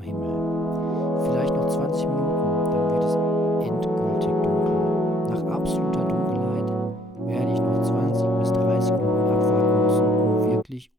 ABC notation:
X:1
M:4/4
L:1/8
Q:1/4=68
K:E
V:1 name="French horn"
E2 c2 B3 G | A G2 F C3 z | E2 c2 B3 A |]
V:2 name="French horn"
B,4 B,4 | A,4 A,2 B, z | C2 C2 D4 |]
V:3 name="French horn" clef=bass
G,4 G,4 | F,4 F,3 z | F,2 F,2 F,4 |]
V:4 name="French horn" clef=bass
E,4 E,4 | E,6 A,, z | ^A,,4 =A,,4 |]